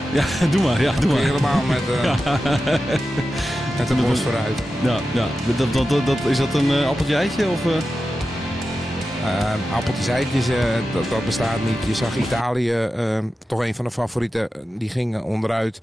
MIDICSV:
0, 0, Header, 1, 6, 480
1, 0, Start_track
1, 0, Key_signature, -1, "minor"
1, 0, Tempo, 804290
1, 583, Time_signature, 6, 3, 24, 8
1, 7411, End_track
2, 0, Start_track
2, 0, Title_t, "Cello"
2, 0, Program_c, 0, 42
2, 0, Note_on_c, 0, 60, 81
2, 323, Note_off_c, 0, 60, 0
2, 576, Note_on_c, 0, 60, 81
2, 1034, Note_off_c, 0, 60, 0
2, 1048, Note_on_c, 0, 59, 87
2, 1265, Note_off_c, 0, 59, 0
2, 1268, Note_on_c, 0, 60, 78
2, 1505, Note_off_c, 0, 60, 0
2, 1514, Note_on_c, 0, 62, 90
2, 1755, Note_on_c, 0, 64, 96
2, 1764, Note_off_c, 0, 62, 0
2, 1985, Note_off_c, 0, 64, 0
2, 1989, Note_on_c, 0, 65, 105
2, 2458, Note_off_c, 0, 65, 0
2, 2484, Note_on_c, 0, 62, 106
2, 2713, Note_off_c, 0, 62, 0
2, 2726, Note_on_c, 0, 62, 86
2, 3187, Note_off_c, 0, 62, 0
2, 3415, Note_on_c, 0, 64, 74
2, 3455, Note_on_c, 0, 65, 98
2, 3464, Note_off_c, 0, 64, 0
2, 3934, Note_on_c, 0, 64, 113
2, 3943, Note_off_c, 0, 65, 0
2, 4161, Note_off_c, 0, 64, 0
2, 4164, Note_on_c, 0, 62, 97
2, 4392, Note_off_c, 0, 62, 0
2, 4399, Note_on_c, 0, 62, 94
2, 4652, Note_on_c, 0, 59, 89
2, 4661, Note_off_c, 0, 62, 0
2, 4882, Note_on_c, 0, 57, 94
2, 4891, Note_off_c, 0, 59, 0
2, 5370, Note_on_c, 0, 60, 101
2, 5379, Note_off_c, 0, 57, 0
2, 5862, Note_on_c, 0, 62, 85
2, 5871, Note_off_c, 0, 60, 0
2, 6100, Note_on_c, 0, 60, 84
2, 6109, Note_off_c, 0, 62, 0
2, 6339, Note_off_c, 0, 60, 0
2, 6345, Note_on_c, 0, 62, 87
2, 7411, Note_off_c, 0, 62, 0
2, 7411, End_track
3, 0, Start_track
3, 0, Title_t, "Overdriven electric guitar"
3, 0, Program_c, 1, 29
3, 0, Note_on_c, 1, 53, 86
3, 0, Note_on_c, 1, 57, 80
3, 0, Note_on_c, 1, 60, 87
3, 0, Note_on_c, 1, 65, 94
3, 83, Note_off_c, 1, 53, 0
3, 91, Note_on_c, 1, 53, 93
3, 93, Note_off_c, 1, 57, 0
3, 100, Note_on_c, 1, 57, 86
3, 102, Note_off_c, 1, 60, 0
3, 104, Note_off_c, 1, 65, 0
3, 109, Note_on_c, 1, 60, 82
3, 111, Note_on_c, 1, 65, 94
3, 325, Note_off_c, 1, 65, 0
3, 331, Note_off_c, 1, 60, 0
3, 332, Note_on_c, 1, 65, 71
3, 338, Note_off_c, 1, 57, 0
3, 338, Note_on_c, 1, 60, 66
3, 345, Note_off_c, 1, 53, 0
3, 345, Note_on_c, 1, 57, 55
3, 352, Note_on_c, 1, 53, 51
3, 563, Note_off_c, 1, 65, 0
3, 566, Note_off_c, 1, 60, 0
3, 567, Note_on_c, 1, 48, 103
3, 569, Note_off_c, 1, 57, 0
3, 573, Note_off_c, 1, 53, 0
3, 578, Note_on_c, 1, 55, 89
3, 578, Note_on_c, 1, 60, 111
3, 585, Note_on_c, 1, 67, 94
3, 589, Note_on_c, 1, 72, 102
3, 808, Note_off_c, 1, 72, 0
3, 815, Note_on_c, 1, 72, 93
3, 816, Note_off_c, 1, 67, 0
3, 822, Note_off_c, 1, 60, 0
3, 823, Note_on_c, 1, 67, 78
3, 827, Note_off_c, 1, 55, 0
3, 829, Note_off_c, 1, 48, 0
3, 829, Note_on_c, 1, 60, 84
3, 834, Note_on_c, 1, 55, 77
3, 836, Note_on_c, 1, 48, 81
3, 1050, Note_off_c, 1, 55, 0
3, 1056, Note_off_c, 1, 60, 0
3, 1057, Note_on_c, 1, 55, 85
3, 1063, Note_on_c, 1, 60, 74
3, 1064, Note_off_c, 1, 67, 0
3, 1070, Note_off_c, 1, 72, 0
3, 1072, Note_on_c, 1, 67, 87
3, 1077, Note_on_c, 1, 72, 85
3, 1307, Note_off_c, 1, 48, 0
3, 1524, Note_off_c, 1, 55, 0
3, 1531, Note_on_c, 1, 55, 78
3, 1534, Note_off_c, 1, 60, 0
3, 1539, Note_off_c, 1, 67, 0
3, 1541, Note_on_c, 1, 60, 89
3, 1546, Note_off_c, 1, 72, 0
3, 1546, Note_on_c, 1, 67, 82
3, 1553, Note_on_c, 1, 72, 95
3, 1768, Note_off_c, 1, 72, 0
3, 1775, Note_on_c, 1, 72, 64
3, 1782, Note_off_c, 1, 67, 0
3, 1787, Note_off_c, 1, 60, 0
3, 1789, Note_on_c, 1, 67, 55
3, 1795, Note_on_c, 1, 60, 59
3, 1999, Note_off_c, 1, 55, 0
3, 2001, Note_off_c, 1, 72, 0
3, 2009, Note_off_c, 1, 67, 0
3, 2011, Note_off_c, 1, 60, 0
3, 2011, Note_on_c, 1, 38, 87
3, 2015, Note_on_c, 1, 45, 104
3, 2024, Note_on_c, 1, 50, 95
3, 2025, Note_on_c, 1, 57, 120
3, 2032, Note_on_c, 1, 65, 108
3, 2247, Note_off_c, 1, 65, 0
3, 2249, Note_on_c, 1, 65, 80
3, 2254, Note_off_c, 1, 57, 0
3, 2256, Note_on_c, 1, 57, 85
3, 2258, Note_off_c, 1, 45, 0
3, 2259, Note_off_c, 1, 50, 0
3, 2261, Note_on_c, 1, 50, 74
3, 2265, Note_on_c, 1, 45, 74
3, 2269, Note_off_c, 1, 38, 0
3, 2271, Note_on_c, 1, 38, 78
3, 2476, Note_off_c, 1, 45, 0
3, 2483, Note_on_c, 1, 45, 83
3, 2489, Note_off_c, 1, 50, 0
3, 2491, Note_on_c, 1, 50, 75
3, 2497, Note_off_c, 1, 57, 0
3, 2499, Note_on_c, 1, 57, 76
3, 2500, Note_off_c, 1, 65, 0
3, 2503, Note_on_c, 1, 65, 101
3, 2950, Note_off_c, 1, 45, 0
3, 2958, Note_on_c, 1, 45, 93
3, 2960, Note_off_c, 1, 50, 0
3, 2967, Note_on_c, 1, 50, 79
3, 2968, Note_off_c, 1, 57, 0
3, 2970, Note_on_c, 1, 57, 90
3, 2976, Note_off_c, 1, 65, 0
3, 2978, Note_on_c, 1, 65, 88
3, 3204, Note_off_c, 1, 65, 0
3, 3206, Note_on_c, 1, 65, 74
3, 3217, Note_off_c, 1, 57, 0
3, 3220, Note_on_c, 1, 57, 63
3, 3221, Note_off_c, 1, 50, 0
3, 3228, Note_on_c, 1, 50, 49
3, 3446, Note_off_c, 1, 45, 0
3, 3447, Note_off_c, 1, 38, 0
3, 3449, Note_on_c, 1, 38, 98
3, 3453, Note_off_c, 1, 50, 0
3, 3455, Note_on_c, 1, 45, 109
3, 3460, Note_off_c, 1, 57, 0
3, 3460, Note_on_c, 1, 50, 107
3, 3462, Note_on_c, 1, 57, 106
3, 3466, Note_off_c, 1, 65, 0
3, 3468, Note_on_c, 1, 65, 113
3, 3690, Note_off_c, 1, 65, 0
3, 3692, Note_on_c, 1, 65, 90
3, 3694, Note_off_c, 1, 50, 0
3, 3694, Note_off_c, 1, 57, 0
3, 3696, Note_on_c, 1, 57, 88
3, 3698, Note_off_c, 1, 45, 0
3, 3701, Note_on_c, 1, 50, 81
3, 3705, Note_off_c, 1, 38, 0
3, 3705, Note_on_c, 1, 45, 69
3, 3712, Note_on_c, 1, 38, 78
3, 3922, Note_off_c, 1, 45, 0
3, 3930, Note_off_c, 1, 50, 0
3, 3930, Note_on_c, 1, 45, 70
3, 3937, Note_on_c, 1, 50, 81
3, 3943, Note_off_c, 1, 57, 0
3, 3946, Note_on_c, 1, 57, 85
3, 3949, Note_off_c, 1, 65, 0
3, 3951, Note_on_c, 1, 65, 106
3, 4183, Note_off_c, 1, 38, 0
3, 4401, Note_off_c, 1, 45, 0
3, 4408, Note_off_c, 1, 50, 0
3, 4408, Note_on_c, 1, 45, 87
3, 4415, Note_on_c, 1, 50, 90
3, 4416, Note_off_c, 1, 57, 0
3, 4419, Note_off_c, 1, 65, 0
3, 4423, Note_on_c, 1, 57, 90
3, 4426, Note_on_c, 1, 65, 102
3, 4641, Note_off_c, 1, 65, 0
3, 4648, Note_on_c, 1, 65, 64
3, 4653, Note_off_c, 1, 57, 0
3, 4658, Note_off_c, 1, 50, 0
3, 4660, Note_on_c, 1, 57, 64
3, 4665, Note_on_c, 1, 50, 55
3, 4877, Note_off_c, 1, 45, 0
3, 4877, Note_off_c, 1, 65, 0
3, 4883, Note_off_c, 1, 57, 0
3, 4885, Note_on_c, 1, 41, 108
3, 4886, Note_off_c, 1, 50, 0
3, 4890, Note_on_c, 1, 48, 109
3, 4893, Note_on_c, 1, 53, 98
3, 4900, Note_on_c, 1, 57, 116
3, 4902, Note_on_c, 1, 60, 105
3, 4905, Note_on_c, 1, 65, 115
3, 5125, Note_off_c, 1, 65, 0
3, 5132, Note_on_c, 1, 65, 84
3, 5133, Note_off_c, 1, 60, 0
3, 5135, Note_off_c, 1, 57, 0
3, 5136, Note_on_c, 1, 60, 79
3, 5138, Note_off_c, 1, 53, 0
3, 5142, Note_off_c, 1, 48, 0
3, 5143, Note_on_c, 1, 57, 86
3, 5145, Note_on_c, 1, 53, 87
3, 5146, Note_off_c, 1, 41, 0
3, 5149, Note_on_c, 1, 48, 78
3, 5153, Note_on_c, 1, 41, 82
3, 5368, Note_off_c, 1, 53, 0
3, 5375, Note_off_c, 1, 57, 0
3, 5375, Note_on_c, 1, 53, 89
3, 5382, Note_on_c, 1, 57, 78
3, 5385, Note_off_c, 1, 60, 0
3, 5387, Note_on_c, 1, 60, 83
3, 5389, Note_off_c, 1, 65, 0
3, 5397, Note_on_c, 1, 65, 92
3, 5623, Note_off_c, 1, 48, 0
3, 5625, Note_off_c, 1, 41, 0
3, 5841, Note_off_c, 1, 53, 0
3, 5848, Note_off_c, 1, 57, 0
3, 5849, Note_on_c, 1, 53, 88
3, 5853, Note_off_c, 1, 60, 0
3, 5855, Note_on_c, 1, 57, 93
3, 5860, Note_on_c, 1, 60, 94
3, 5862, Note_off_c, 1, 65, 0
3, 5869, Note_on_c, 1, 65, 88
3, 6088, Note_off_c, 1, 65, 0
3, 6095, Note_off_c, 1, 60, 0
3, 6095, Note_on_c, 1, 65, 68
3, 6099, Note_off_c, 1, 57, 0
3, 6102, Note_on_c, 1, 60, 64
3, 6107, Note_on_c, 1, 57, 60
3, 6109, Note_off_c, 1, 53, 0
3, 6116, Note_on_c, 1, 53, 51
3, 6322, Note_off_c, 1, 65, 0
3, 6326, Note_off_c, 1, 60, 0
3, 6328, Note_off_c, 1, 57, 0
3, 6332, Note_on_c, 1, 48, 102
3, 6333, Note_off_c, 1, 53, 0
3, 6338, Note_on_c, 1, 55, 90
3, 6345, Note_on_c, 1, 60, 95
3, 6347, Note_on_c, 1, 67, 107
3, 6356, Note_on_c, 1, 72, 108
3, 6561, Note_off_c, 1, 72, 0
3, 6568, Note_off_c, 1, 67, 0
3, 6568, Note_on_c, 1, 72, 90
3, 6573, Note_off_c, 1, 60, 0
3, 6575, Note_on_c, 1, 67, 86
3, 6576, Note_off_c, 1, 55, 0
3, 6579, Note_off_c, 1, 48, 0
3, 6580, Note_on_c, 1, 60, 84
3, 6584, Note_on_c, 1, 55, 75
3, 6586, Note_on_c, 1, 48, 78
3, 6804, Note_off_c, 1, 55, 0
3, 6808, Note_off_c, 1, 60, 0
3, 6811, Note_on_c, 1, 55, 85
3, 6816, Note_on_c, 1, 60, 78
3, 6817, Note_off_c, 1, 67, 0
3, 6824, Note_off_c, 1, 72, 0
3, 6824, Note_on_c, 1, 67, 91
3, 6831, Note_on_c, 1, 72, 102
3, 7064, Note_off_c, 1, 48, 0
3, 7282, Note_off_c, 1, 55, 0
3, 7286, Note_off_c, 1, 60, 0
3, 7289, Note_on_c, 1, 55, 87
3, 7293, Note_on_c, 1, 60, 94
3, 7295, Note_off_c, 1, 67, 0
3, 7300, Note_off_c, 1, 72, 0
3, 7302, Note_on_c, 1, 67, 98
3, 7308, Note_on_c, 1, 72, 101
3, 7411, Note_off_c, 1, 55, 0
3, 7411, Note_off_c, 1, 60, 0
3, 7411, Note_off_c, 1, 67, 0
3, 7411, Note_off_c, 1, 72, 0
3, 7411, End_track
4, 0, Start_track
4, 0, Title_t, "Distorted electric guitar"
4, 0, Program_c, 2, 30
4, 0, Note_on_c, 2, 41, 74
4, 0, Note_on_c, 2, 48, 65
4, 0, Note_on_c, 2, 53, 78
4, 0, Note_on_c, 2, 57, 72
4, 0, Note_on_c, 2, 60, 75
4, 0, Note_on_c, 2, 65, 82
4, 81, Note_off_c, 2, 53, 0
4, 91, Note_off_c, 2, 57, 0
4, 97, Note_off_c, 2, 60, 0
4, 98, Note_off_c, 2, 65, 0
4, 347, Note_off_c, 2, 48, 0
4, 349, Note_off_c, 2, 41, 0
4, 1288, Note_on_c, 2, 72, 82
4, 1297, Note_on_c, 2, 67, 76
4, 1304, Note_on_c, 2, 60, 70
4, 1306, Note_on_c, 2, 55, 78
4, 1312, Note_on_c, 2, 48, 65
4, 1518, Note_off_c, 2, 55, 0
4, 1531, Note_off_c, 2, 60, 0
4, 1537, Note_off_c, 2, 67, 0
4, 1539, Note_off_c, 2, 72, 0
4, 1784, Note_off_c, 2, 48, 0
4, 2730, Note_on_c, 2, 65, 78
4, 2736, Note_on_c, 2, 57, 73
4, 2741, Note_on_c, 2, 50, 74
4, 2742, Note_on_c, 2, 45, 72
4, 2746, Note_on_c, 2, 38, 74
4, 2959, Note_off_c, 2, 45, 0
4, 2967, Note_off_c, 2, 50, 0
4, 2984, Note_off_c, 2, 57, 0
4, 2985, Note_off_c, 2, 65, 0
4, 3220, Note_off_c, 2, 38, 0
4, 4168, Note_on_c, 2, 65, 76
4, 4171, Note_on_c, 2, 57, 80
4, 4178, Note_on_c, 2, 50, 79
4, 4179, Note_on_c, 2, 45, 68
4, 4187, Note_on_c, 2, 38, 78
4, 4401, Note_off_c, 2, 45, 0
4, 4408, Note_off_c, 2, 50, 0
4, 4412, Note_off_c, 2, 57, 0
4, 4419, Note_off_c, 2, 65, 0
4, 4661, Note_off_c, 2, 38, 0
4, 5613, Note_on_c, 2, 65, 88
4, 5615, Note_on_c, 2, 60, 85
4, 5620, Note_on_c, 2, 53, 73
4, 5620, Note_on_c, 2, 57, 79
4, 5625, Note_on_c, 2, 48, 72
4, 5633, Note_on_c, 2, 41, 72
4, 5843, Note_off_c, 2, 53, 0
4, 5853, Note_off_c, 2, 57, 0
4, 5857, Note_off_c, 2, 60, 0
4, 5868, Note_off_c, 2, 65, 0
4, 6102, Note_off_c, 2, 48, 0
4, 6106, Note_off_c, 2, 41, 0
4, 7042, Note_on_c, 2, 72, 98
4, 7051, Note_on_c, 2, 67, 81
4, 7058, Note_on_c, 2, 60, 72
4, 7060, Note_on_c, 2, 55, 73
4, 7063, Note_on_c, 2, 48, 74
4, 7283, Note_off_c, 2, 55, 0
4, 7289, Note_off_c, 2, 60, 0
4, 7295, Note_off_c, 2, 67, 0
4, 7303, Note_off_c, 2, 72, 0
4, 7411, Note_off_c, 2, 48, 0
4, 7411, End_track
5, 0, Start_track
5, 0, Title_t, "Picked electric bass"
5, 0, Program_c, 3, 34
5, 0, Note_on_c, 3, 29, 88
5, 91, Note_off_c, 3, 29, 0
5, 94, Note_on_c, 3, 29, 89
5, 323, Note_off_c, 3, 29, 0
5, 326, Note_on_c, 3, 29, 81
5, 566, Note_off_c, 3, 29, 0
5, 583, Note_on_c, 3, 36, 105
5, 810, Note_off_c, 3, 36, 0
5, 813, Note_on_c, 3, 36, 81
5, 1043, Note_off_c, 3, 36, 0
5, 1047, Note_on_c, 3, 31, 84
5, 1285, Note_off_c, 3, 31, 0
5, 1300, Note_on_c, 3, 36, 85
5, 1526, Note_off_c, 3, 36, 0
5, 1529, Note_on_c, 3, 36, 82
5, 1766, Note_off_c, 3, 36, 0
5, 1772, Note_on_c, 3, 37, 95
5, 2007, Note_off_c, 3, 37, 0
5, 2021, Note_on_c, 3, 26, 119
5, 2483, Note_off_c, 3, 26, 0
5, 2488, Note_on_c, 3, 31, 92
5, 2724, Note_off_c, 3, 31, 0
5, 2735, Note_on_c, 3, 26, 82
5, 2965, Note_off_c, 3, 26, 0
5, 2969, Note_on_c, 3, 26, 96
5, 3204, Note_off_c, 3, 26, 0
5, 3207, Note_on_c, 3, 26, 92
5, 3443, Note_off_c, 3, 26, 0
5, 3450, Note_on_c, 3, 26, 99
5, 3678, Note_off_c, 3, 26, 0
5, 3682, Note_on_c, 3, 26, 81
5, 3920, Note_off_c, 3, 26, 0
5, 3935, Note_on_c, 3, 33, 83
5, 4167, Note_off_c, 3, 33, 0
5, 4176, Note_on_c, 3, 26, 88
5, 4408, Note_off_c, 3, 26, 0
5, 4414, Note_on_c, 3, 26, 98
5, 4647, Note_off_c, 3, 26, 0
5, 4652, Note_on_c, 3, 28, 87
5, 4886, Note_off_c, 3, 28, 0
5, 4900, Note_on_c, 3, 29, 105
5, 5363, Note_off_c, 3, 29, 0
5, 5371, Note_on_c, 3, 33, 90
5, 5606, Note_off_c, 3, 33, 0
5, 5619, Note_on_c, 3, 29, 91
5, 5844, Note_off_c, 3, 29, 0
5, 5847, Note_on_c, 3, 29, 97
5, 6085, Note_off_c, 3, 29, 0
5, 6090, Note_on_c, 3, 29, 87
5, 6326, Note_off_c, 3, 29, 0
5, 6339, Note_on_c, 3, 36, 111
5, 6567, Note_off_c, 3, 36, 0
5, 6571, Note_on_c, 3, 36, 77
5, 6808, Note_off_c, 3, 36, 0
5, 6813, Note_on_c, 3, 31, 82
5, 7049, Note_off_c, 3, 31, 0
5, 7060, Note_on_c, 3, 36, 85
5, 7294, Note_off_c, 3, 36, 0
5, 7298, Note_on_c, 3, 36, 91
5, 7411, Note_off_c, 3, 36, 0
5, 7411, End_track
6, 0, Start_track
6, 0, Title_t, "Drums"
6, 101, Note_on_c, 9, 51, 77
6, 161, Note_off_c, 9, 51, 0
6, 346, Note_on_c, 9, 51, 74
6, 405, Note_off_c, 9, 51, 0
6, 582, Note_on_c, 9, 51, 94
6, 583, Note_on_c, 9, 36, 111
6, 642, Note_off_c, 9, 36, 0
6, 642, Note_off_c, 9, 51, 0
6, 824, Note_on_c, 9, 51, 95
6, 884, Note_off_c, 9, 51, 0
6, 1066, Note_on_c, 9, 51, 76
6, 1126, Note_off_c, 9, 51, 0
6, 1302, Note_on_c, 9, 36, 85
6, 1305, Note_on_c, 9, 51, 109
6, 1309, Note_on_c, 9, 38, 119
6, 1362, Note_off_c, 9, 36, 0
6, 1365, Note_off_c, 9, 51, 0
6, 1369, Note_off_c, 9, 38, 0
6, 1542, Note_on_c, 9, 51, 69
6, 1602, Note_off_c, 9, 51, 0
6, 1783, Note_on_c, 9, 51, 64
6, 1843, Note_off_c, 9, 51, 0
6, 2018, Note_on_c, 9, 49, 98
6, 2020, Note_on_c, 9, 36, 119
6, 2077, Note_off_c, 9, 49, 0
6, 2079, Note_off_c, 9, 36, 0
6, 2255, Note_on_c, 9, 51, 80
6, 2315, Note_off_c, 9, 51, 0
6, 2489, Note_on_c, 9, 51, 74
6, 2548, Note_off_c, 9, 51, 0
6, 2733, Note_on_c, 9, 51, 106
6, 2736, Note_on_c, 9, 36, 88
6, 2737, Note_on_c, 9, 38, 121
6, 2793, Note_off_c, 9, 51, 0
6, 2796, Note_off_c, 9, 36, 0
6, 2796, Note_off_c, 9, 38, 0
6, 2974, Note_on_c, 9, 51, 71
6, 3034, Note_off_c, 9, 51, 0
6, 3214, Note_on_c, 9, 51, 65
6, 3273, Note_off_c, 9, 51, 0
6, 3448, Note_on_c, 9, 51, 93
6, 3454, Note_on_c, 9, 36, 114
6, 3508, Note_off_c, 9, 51, 0
6, 3513, Note_off_c, 9, 36, 0
6, 3688, Note_on_c, 9, 51, 88
6, 3748, Note_off_c, 9, 51, 0
6, 3937, Note_on_c, 9, 51, 77
6, 3996, Note_off_c, 9, 51, 0
6, 4176, Note_on_c, 9, 36, 79
6, 4176, Note_on_c, 9, 51, 110
6, 4180, Note_on_c, 9, 38, 120
6, 4235, Note_off_c, 9, 36, 0
6, 4236, Note_off_c, 9, 51, 0
6, 4239, Note_off_c, 9, 38, 0
6, 4416, Note_on_c, 9, 51, 78
6, 4476, Note_off_c, 9, 51, 0
6, 4659, Note_on_c, 9, 51, 71
6, 4719, Note_off_c, 9, 51, 0
6, 4899, Note_on_c, 9, 36, 115
6, 4900, Note_on_c, 9, 51, 107
6, 4959, Note_off_c, 9, 36, 0
6, 4960, Note_off_c, 9, 51, 0
6, 5142, Note_on_c, 9, 51, 81
6, 5201, Note_off_c, 9, 51, 0
6, 5378, Note_on_c, 9, 51, 90
6, 5438, Note_off_c, 9, 51, 0
6, 5616, Note_on_c, 9, 51, 121
6, 5618, Note_on_c, 9, 36, 85
6, 5620, Note_on_c, 9, 38, 120
6, 5676, Note_off_c, 9, 51, 0
6, 5678, Note_off_c, 9, 36, 0
6, 5679, Note_off_c, 9, 38, 0
6, 5857, Note_on_c, 9, 51, 79
6, 5917, Note_off_c, 9, 51, 0
6, 6098, Note_on_c, 9, 51, 67
6, 6157, Note_off_c, 9, 51, 0
6, 6338, Note_on_c, 9, 38, 54
6, 6340, Note_on_c, 9, 36, 113
6, 6398, Note_off_c, 9, 38, 0
6, 6399, Note_off_c, 9, 36, 0
6, 6580, Note_on_c, 9, 38, 73
6, 6640, Note_off_c, 9, 38, 0
6, 6821, Note_on_c, 9, 38, 88
6, 6881, Note_off_c, 9, 38, 0
6, 7060, Note_on_c, 9, 36, 88
6, 7061, Note_on_c, 9, 38, 89
6, 7119, Note_off_c, 9, 36, 0
6, 7121, Note_off_c, 9, 38, 0
6, 7180, Note_on_c, 9, 38, 83
6, 7240, Note_off_c, 9, 38, 0
6, 7298, Note_on_c, 9, 38, 100
6, 7358, Note_off_c, 9, 38, 0
6, 7411, End_track
0, 0, End_of_file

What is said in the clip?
ja, doe maar, ja, Dan doe maar. helemaal met, eh, met de borst vooruit. Nou, nou dat, dat, dat, dat, is dat een appeltje eitje of? eh? Ehm appeltjes, eitjes, dat, dat bestaat niet. Je zag Italië, ehm, toch een van de favorieten, die ging onderuit.